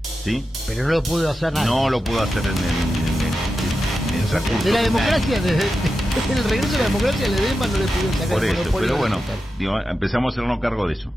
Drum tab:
CC |----------------|----------------|----------------|x---------------|
HH |x---x---x---x---|o-o-o-o-o-o-o-o-|o-o-o-o-o-o-o-o-|--o-o-o-o-o-o-o-|
SD |----------------|----o-------o---|----o-------oo--|----o-------o---|
T2 |----------------|----------------|----------------|----------------|
FT |----------------|----------------|----------------|----------------|
BD |----------------|oooo-ooooooo-ooo|o--o--oooooo-ooo|oooo-ooooooo-ooo|

CC |----------------|
HH |o-o-o---o-o-----|
SD |----o-------o---|
T2 |--------------o-|
FT |---------------o|
BD |o--o--o-oo------|